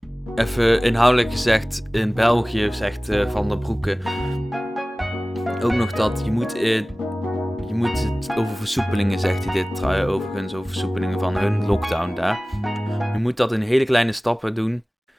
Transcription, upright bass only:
X:1
M:4/4
L:1/16
Q:1/4=128
K:F#
V:1 name="Upright bass" clef=bass
F,,,3 F,,,6- F,,, F,,,2 F,,,4 | B,,,3 B,,,6- B,,, B,,,2 C,,4 | F,,3 C,,2 z4 z F,,6 | F,,3 C,,2 z4 z F,,6 |
F,,3 C,,2 z4 z F,,6 | F,,3 C,,2 z4 z F,,6 | G,,3 D,,2 z4 z G,,6 |]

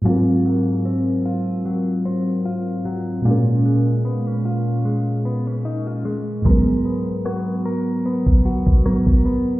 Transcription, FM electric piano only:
X:1
M:4/4
L:1/8
Q:"Swing 16ths" 1/4=75
K:Abdor
V:1 name="FM electric piano"
[A,,G,=CFB]8 | [B,,A,DB]8 | [A,,G,CB]6 [A,,G,CB]2 |]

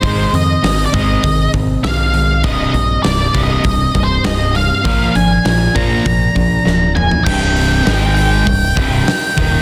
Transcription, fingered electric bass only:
X:1
M:4/4
L:1/8
Q:1/4=100
K:Cm
V:1 name="Fingered electric bass" clef=bass
A,,, F,, A,,, A,,, A,,, A,,, =B,,,2 | C,,, B,,, C,,, C,,, C,,, C,,, C,,,2 | B,,, A,,, B,,, B,,, B,,, B,,, D,,,2 | C,,,2 A,,,2 C,,, C,,, z E,,, |]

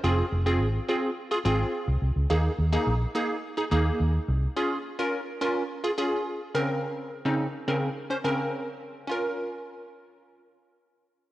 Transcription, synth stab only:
X:1
M:4/4
L:1/16
Q:1/4=106
K:Bbm
V:1 name="Synth stab"
[CFA]2 z [CFA]2 z [CFA]2 z [FA] [CFA]3 z3 | [B,EA]2 z [B,EA]2 z [B,EA]2 z [EA] [B,EA]3 z3 | [DFA]2 z [DFB]2 z [DFB]2 z [FA] [DFA]3 z [D,CDB]2- | [D,CDB]2 z [D,CDE]2 z [D,CDB]2 z [Dc] [D,CDB]3 z3 |
[DFB]16 |]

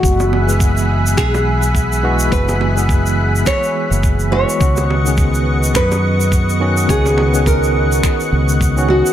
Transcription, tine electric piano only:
X:1
M:4/4
L:1/16
Q:"Swing 16ths" 1/4=105
K:C#dor
V:1 name="Tine electric piano"
[E,G,B,F]3 [E,G,B,G]8- [E,G,B,G]3 [E,G,B,F]2 | [E,G,B,F]3 [E,G,B,G]8- [E,G,B,G]3 [E,G,B,F]2 | [D,B,CF]3 [D,B,CG]8- [D,B,CG]3 [D,B,CF]2 | [D,B,CF]3 [D,B,CG]8- [D,B,CG]2 [D,B,CF]3 |]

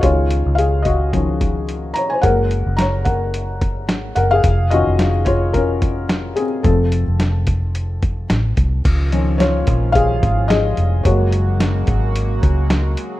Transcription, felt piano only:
X:1
M:4/4
L:1/16
Q:"Swing 16ths" 1/4=109
K:Db
V:1 name="Felt piano"
[Fd]4 [Af]2 [Ge]6 z2 [db] [ca] | [Bg]4 [db]2 [Bg]6 z2 [Bg] [Af]- | [Af]2 [Ge]4 [Fd]2 [DB]6 [CA]2 | =A12 z4 |
z4 [Fd]4 [Af]4 [Ae]4 | [Gd]12 z4 |]
V:2 name="Felt piano" clef=bass
[E,A,D]8 [E,F,D]2 z6 | [G,A,B,]6 z8 z2 | z2 [E,DF]2 z12 | [F,=A,C]2 z12 z2 |
z2 [E,F,D]6 z8 | [G,A,B,]6 z8 z2 |]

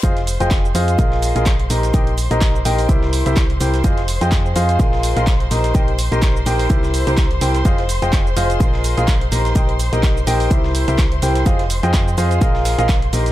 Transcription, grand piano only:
X:1
M:4/4
L:1/16
Q:"Swing 16ths" 1/4=126
K:Fm
V:1 name="Grand piano"
[FAcef] z2 [FAceg]2 z [FAcef]2 [FABef]3 [FABef] z2 [EGBeb]2 | [EGBeg] z2 [EGBeb]2 z [EGBeg]2 [=EGBc=e]3 [EGBce] z2 [EGBcg]2 | [FAcef] z2 [FAceg]2 z [FAcef]2 [FABef]3 [FABef] z2 [EGBeb]2 | [EGBeg] z2 [EGBeb]2 z [EGBeg]2 [=EGBc=e]3 [EGBcb] z2 [EGBcg] z |
[FAcef] z2 [FAceg]2 z [FAcef]2 [FABef]3 [FABef] z2 [EGBeb]2 | [EGBeg] z2 [EGBeb]2 z [EGBeg]2 [=EGBc=e]3 [EGBce] z2 [EGBcg]2 | [FAcef] z2 [FAceg]2 z [FAcef]2 [FABef]3 [FABef] z2 [EGBeb]2 |]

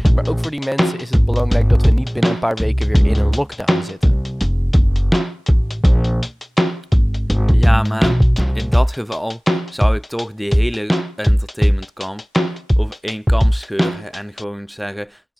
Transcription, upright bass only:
X:1
M:4/4
L:1/16
Q:"Swing 16ths" 1/4=83
K:Abmix
V:1 name="Upright bass" clef=bass
B,,,2 z4 A,,,2 A,,,2 B,,,2 z2 C,,2 | D,,2 z4 C,,2 F,,,2 G,,,2 z2 =A,,,2 | B,,,2 z4 A,,,2 A,,, B,,, A,,2 _C,,2 =C,,2 | z16 |
z16 |]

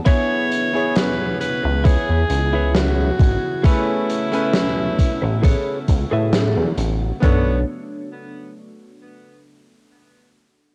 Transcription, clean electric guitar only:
X:1
M:4/4
L:1/16
Q:"Swing 16ths" 1/4=67
K:A
V:1 name="Clean electric guitar"
[EGBc]4 z4 [EGBc]2 z [EGBc]3 z2 | [GABc]4 z4 [GABc]2 z [GABe]3 z2 | [DAc]2 z12 z2 |]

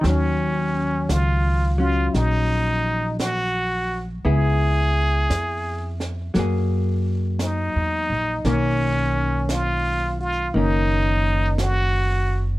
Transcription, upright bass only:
X:1
M:4/4
L:1/8
Q:"Swing" 1/4=57
K:Ebm
V:1 name="Upright bass" clef=bass
E,,2 D,,2 B,,,4 | D,,2 F,,2 G,,2- (3G,, _F,, B,,, | =B,,,4 ^F,,,4 |]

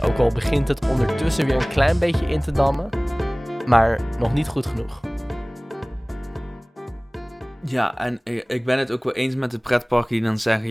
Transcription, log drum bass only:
X:1
M:4/4
L:1/16
Q:"Swing 16ths" 1/4=114
K:Dm
V:1 name="Log drum bass" clef=bass
A,,,3 G,,, z2 G,,,2 z A,,, z G,,, z A,,, ^C,, z | D,,3 C,, z2 C,,3 z3 D,,2 B,,,2- | B,,,3 C,, z2 B,,,3 z3 B,,,2 G,,,2 | z16 |
z16 |]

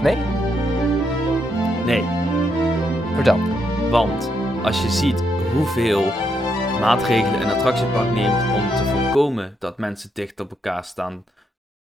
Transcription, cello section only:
X:1
M:3/4
L:1/16
Q:1/4=118
K:F
V:1 name="Cello section"
G,2 B,2 C2 D2 E3 C | A,2 B,2 C2 D2 E3 C | A,4 G,2 B,2 A,2 G,2 | G,4 F,4 z4 |
[K:C] C,12 | B,,8 C,4 |]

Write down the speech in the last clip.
Nee? Nee, Vertel. want als je ziet hoeveel maatregelen een attractiepark neemt om te voorkomen dat mensen dicht op elkaar staan.